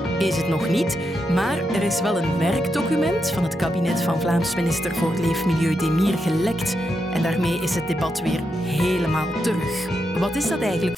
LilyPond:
<<
  \new Staff \with { instrumentName = "Clean electric guitar" } { \time 4/4 \key fis \major \tempo 4 = 110 ais'8 cis''8 ais'8 ais'8 gis'8 fis'8 eis'4 | ais'8 cis''8 ais'8 ais'8 gis'8 fis'8 eis'4 | ais'8 cis''8 b'8 b'8 ais'8 gis'8 fis'4 | ais'8 cis''8 b'8 b'8 ais'8 gis'8 fis'4 |
b'8 dis''8 b'8 b'8 ais'8 gis'8 fis'4 | }
  \new Staff \with { instrumentName = "Lead electric guitar" } { \time 4/4 \key fis \major ais'8 gis'4. ais'2 | cis''2 r2 | ais'8 gis'4. ais'2 | b'2 r2 |
ais'8 gis'4. b'2 | }
  \new Staff \with { instrumentName = "Twelve-string acoustic guitar" } { \time 4/4 \key fis \major <fis, cis eis ais cis' ais'>8 <eis ais cis' ais'>8 <fis, cis eis ais cis' ais'>8 <eis ais cis' ais'>8 <eis ais cis' ais'>8 <eis ais cis' ais'>8 <fis, cis eis ais cis' ais'>8 <eis ais cis' ais'>8 | <fis, cis eis ais cis' ais'>8 <eis ais cis' ais'>8 <fis, cis eis ais cis' ais'>8 <eis ais cis' ais'>8 <eis ais cis' ais'>8 <eis ais cis' ais'>8 <fis, cis eis ais cis' ais'>8 <eis ais cis' ais'>8 | <b, fis ais dis' fis'>8 <ais dis' fis'>8 <b, fis ais dis' fis'>8 <ais dis' fis'>8 <fis ais dis' fis'>8 <ais dis' fis'>8 <b, fis ais dis' fis'>8 <ais dis' fis'>8 | <b, fis ais dis' fis'>8 <ais dis' fis'>8 <b, fis ais dis' fis'>8 <ais dis' fis'>8 <fis ais dis' fis'>8 <ais dis' fis'>8 <b, fis ais dis' fis'>8 <ais dis' fis'>8 |
<b, fis b dis' gis'>8 <b dis' gis'>8 <b, fis b dis' gis'>8 <b dis' gis'>8 <fis b dis' gis'>8 <b dis' gis'>8 <b, fis b dis' gis'>8 <b dis' gis'>8 | }
  \new Staff \with { instrumentName = "Picked electric bass" } { \clef bass \time 4/4 \key fis \major fis,,8 fis,,8 eis,,8 fis,,8 cis,8 fis,,8 ais,,8 eis,,8 | fis,,8 fis,,8 eis,,8 fis,,4. gis,,8 ais,,8 | r8 b,,8 ais,,8 b,,8 fis,8 b,,8 dis,8 ais,,8 | b,,8 b,,8 ais,,8 b,,4. cis,8 ais,,8 |
b,,8 b,,8 ais,,8 b,,8 fis,8 b,,8 dis,8 ais,,8 | }
  \new DrumStaff \with { instrumentName = "Drums" } \drummode { \time 4/4 <cymc bd>8 <hh bd>8 <hh sn>8 <hh bd>8 <hh bd>8 <hh sn>8 <hh sn>8 hh8 | <hh bd>8 <hh bd>8 <hh sn>8 <hh bd>8 <hh bd>8 <hh bd sn>8 <hh sn>8 hh8 | <hh bd>8 <hh bd>8 <hh sn>8 <hh bd>8 <hh bd>8 hh8 <hh sn>8 hh8 | <hh bd>8 <hh bd>8 <hh sn>8 <hh bd>8 <hh bd>8 <hh bd sn>8 <hh sn>8 hho8 |
<hh bd>8 <hh bd>8 <hh sn>8 <hh bd>8 <hh bd>8 hh8 <hh sn>8 hh8 | }
>>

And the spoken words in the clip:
is het nog niet, maar er is wel een werkdocument van het kabinet van Vlaams minister voor Leefmilieu Demir gelekt. En daarmee is het debat weer helemaal terug. Wat is dat eigenlijk